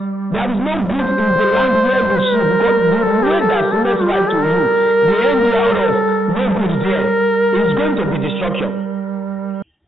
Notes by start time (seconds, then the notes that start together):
Already playing: G3
0.99 C5
2.18 B4
2.37 A#4
3.03 A4
3.23 G4
3.41 A4
3.57 G4
3.72 A4
3.85 G4
3.97 F4
4.13 G4
4.28 A4
4.44 A#4
5.75 A#4
5.87 A4
6.68 A#4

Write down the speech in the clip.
There is no good in the land where you see because the way that seems right to you, the end out of no good there. It's going to be destruction.